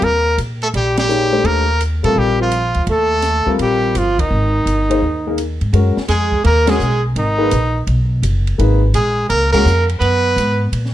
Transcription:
0.02 0.35 D#2 medium
0.02 0.38 A#3 medium
0.02 0.38 A#4 loud
0.02 ride soft
0.38 0.71 A#2 medium
0.38 hi-hat pedal soft
0.38 ride medium
0.62 0.68 A3 medium
0.62 0.68 A4 medium
0.62 ride soft
0.74 1.41 A#1 medium
0.74 0.96 G3 medium
0.74 0.97 G4 medium
0.74 ride medium
0.97 1.46 G3 medium
0.97 1.47 G4 medium
0.97 snare medium
0.97 ride medium
1.08 1.29 A#3 medium
1.08 1.30 D#4 medium
1.08 1.30 G#4 soft
1.08 1.30 C#5 medium
1.08 hi-hat pedal medium
1.31 1.63 A3 medium
1.31 1.63 D4 medium
1.31 1.63 G4 soft
1.31 1.63 C5 medium
1.44 2.00 D#2 medium
1.44 1.80 A#3 medium
1.44 1.81 A#4 loud
1.44 ride medium
1.81 hi-hat pedal medium
1.81 ride medium
2.03 2.15 A#2 medium
2.03 2.49 G3 medium
2.03 2.18 A3 medium
2.03 2.49 C4 medium
2.03 2.49 F4 medium
2.03 2.20 A4 medium
2.03 2.49 A#4 medium
2.03 ride medium
2.16 2.71 A#1 medium
2.16 2.39 G3 medium
2.16 2.41 G4 medium
2.40 2.84 F3 medium
2.40 2.86 F4 medium
2.52 hi-hat pedal medium
2.52 ride medium
2.74 2.86 D2 medium
2.74 ride soft
2.87 3.42 D#2 medium
2.87 3.56 A3 medium
2.87 ride medium
2.92 3.57 A4 loud
3.22 snare soft
3.22 hi-hat pedal medium
3.22 ride medium
3.46 3.92 G3 medium
3.46 3.92 C4 medium
3.46 3.92 F4 medium
3.46 3.92 A#4 medium
3.46 muted upright bass stroke soft
3.46 kick soft
3.59 3.92 A#1 medium
3.59 3.97 G3 medium
3.59 3.99 G4 medium
3.59 ride medium
3.95 4.28 G1 medium
3.95 4.21 F3 medium
3.95 4.21 F4 medium
3.95 hi-hat pedal medium
3.95 ride medium
4.19 5.38 D#3 medium
4.19 5.38 D#4 medium
4.19 kick medium
4.19 ride medium
4.31 4.64 G#1 medium
4.66 4.99 G1 medium
4.66 hi-hat pedal soft
4.66 ride medium
4.89 5.01 A#3 medium
4.89 5.01 D#4 medium
4.89 5.01 G#4 medium
4.89 5.01 C5 medium
4.89 ride medium
5.02 5.57 D#2 medium
5.27 5.37 A#3 medium
5.27 5.37 D#4 medium
5.27 5.37 G#4 soft
5.27 5.37 A#4 medium
5.38 hi-hat pedal soft
5.38 ride medium
5.61 5.72 G#2 medium
5.61 ride soft
5.73 5.95 F#2 medium
5.73 5.94 G#3 medium
5.73 5.95 C#4 medium
5.73 5.95 F#4 medium
5.73 5.95 A#4 medium
5.73 ride medium
5.97 muted upright bass stroke soft
5.97 snare medium
6.08 6.43 F2 medium
6.08 6.42 G#3 medium
6.08 6.43 G#4 loud
6.08 snare soft
6.08 hi-hat pedal medium
6.08 ride medium
6.32 kick medium
6.44 6.79 D#2 medium
6.44 6.68 A#3 medium
6.44 6.71 A#4 loud
6.44 ride medium
6.66 6.78 G#3 medium
6.66 7.03 G#3 medium
6.66 6.78 C#4 medium
6.66 6.78 F#4 medium
6.66 7.04 G#4 medium
6.66 6.78 A#4 medium
6.66 snare medium
6.66 ride medium
6.80 7.15 B1 medium
6.80 hi-hat pedal medium
7.16 7.50 G#1 medium
7.16 7.84 D#3 medium
7.16 7.85 D#4 medium
7.16 ride medium
7.38 7.50 A#3 medium
7.38 7.50 D#4 medium
7.38 7.50 G#4 medium
7.38 7.50 B4 medium
7.51 7.86 A#1 medium
7.51 hi-hat pedal medium
7.51 ride medium
7.87 8.22 B1 medium
7.87 ride medium
8.22 8.57 F#1 medium
8.22 hi-hat pedal medium
8.22 ride medium
8.47 ride soft
8.58 8.93 G#1 medium
8.58 8.79 A#3 medium
8.58 8.79 D#4 medium
8.58 8.80 G#4 medium
8.58 8.80 B4 medium
8.58 ride medium
8.94 9.29 A#1 medium
8.94 9.27 G#3 medium
8.94 9.28 G#4 medium
8.94 hi-hat pedal medium
8.94 ride medium
9.29 9.64 C#2 medium
9.29 9.51 A#3 medium
9.29 9.51 A#4 loud
9.29 ride medium
9.52 9.64 G#3 medium
9.52 9.86 A#3 medium
9.52 9.64 C#4 medium
9.52 9.65 F#4 medium
9.52 9.65 G#4 medium
9.52 9.86 A#4 loud
9.52 kick medium
9.52 crash medium
9.65 10.00 F2 medium
9.65 hi-hat pedal medium
9.89 ride soft
10.00 10.35 F#2 medium
10.00 10.68 B3 medium
10.00 10.68 B4 loud
10.00 ride medium
10.36 10.71 G#2 medium
10.36 hi-hat pedal soft
10.36 ride medium
10.72 10.94 A#2 medium
10.72 ride medium
10.86 snare soft

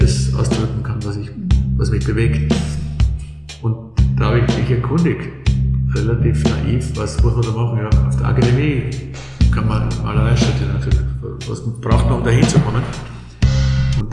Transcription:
0.01 1.47 C2 medium
0.01 kick medium
0.01 closed hi-hat medium
0.51 snare medium
0.51 closed hi-hat medium
1.01 closed hi-hat medium
1.51 2.21 C2 medium
1.51 kick medium
1.51 closed hi-hat medium
2.01 closed hi-hat medium
2.25 3.94 D2 medium
2.50 snare medium
2.50 closed hi-hat medium
3.00 kick medium
3.00 closed hi-hat medium
3.49 closed hi-hat medium
3.98 5.43 C2 medium
3.98 kick medium
3.98 closed hi-hat medium
4.48 snare medium
4.48 closed hi-hat medium
4.98 closed hi-hat medium
5.46 6.16 C2 medium
5.46 kick medium
5.46 closed hi-hat loud
5.96 closed hi-hat medium
6.20 7.88 D2 medium
6.45 snare loud
6.45 closed hi-hat medium
6.95 closed hi-hat medium
7.19 kick medium
7.43 closed hi-hat medium
7.92 9.37 C2 medium
7.92 kick medium
7.92 closed hi-hat medium
8.42 snare loud
8.42 closed hi-hat medium
8.92 closed hi-hat medium
9.41 10.12 A#1 medium
9.41 kick loud
9.41 closed hi-hat loud
9.91 closed hi-hat medium
10.15 11.87 C2 medium
10.41 snare medium
10.41 closed hi-hat medium
10.91 kick medium
10.91 closed hi-hat medium
11.41 closed hi-hat medium
11.91 13.38 A#1 loud
11.91 kick medium
11.91 closed hi-hat medium
12.42 snare loud
12.42 closed hi-hat medium
12.93 closed hi-hat medium
13.42 14.01 C2 medium
13.42 kick loud
13.42 crash loud
13.92 ride medium

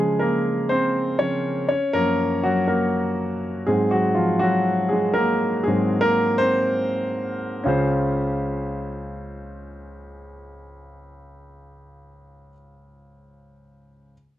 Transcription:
0.00 1.18 C#3 soft
0.00 1.18 F3 soft
0.00 1.72 G#3 medium
0.00 1.71 G#4 medium
0.19 0.68 A#3 medium
0.19 0.72 A#4 medium
0.69 1.17 C4 medium
0.69 1.21 C5 medium
1.19 1.42 C#3 soft
1.19 1.43 F3 soft
1.19 1.43 C4 soft
1.19 1.67 C#4 medium
1.19 1.67 C#5 medium
1.69 1.94 C#4 medium
1.69 1.95 C#5 medium
1.93 2.65 F#2 soft
1.93 2.65 F3 soft
1.93 2.41 A#3 medium
1.93 2.45 A#4 loud
2.43 2.68 F#3 medium
2.43 2.70 F#4 medium
2.68 3.40 A#3 medium
2.68 3.39 A#4 medium
3.67 4.39 G#2 soft
3.67 3.92 F#3 soft
3.67 3.92 G#3 medium
3.67 4.39 C4 medium
3.67 3.93 G#4 medium
3.91 4.17 F#3 medium
3.91 4.15 F#4 medium
4.15 4.41 F3 medium
4.15 4.42 F4 medium
4.39 4.89 F#3 medium
4.39 4.92 F#4 medium
4.89 4.95 G#4 medium
4.93 4.98 G#3 medium
5.14 5.67 A#4 medium
5.18 5.64 A#3 medium
5.64 6.00 G#2 soft
5.64 6.00 F#3 soft
5.64 6.00 C4 medium
5.64 6.00 G#4 medium
5.68 6.02 G#3 medium
6.01 6.41 A#4 loud
6.05 6.39 A#3 medium
6.38 7.37 C4 medium
6.38 7.35 C5 loud
7.64 12.51 C#2 medium
7.64 12.49 C#4 medium
7.64 12.51 F4 medium
7.64 12.52 G#4 medium
7.68 12.53 C5 medium

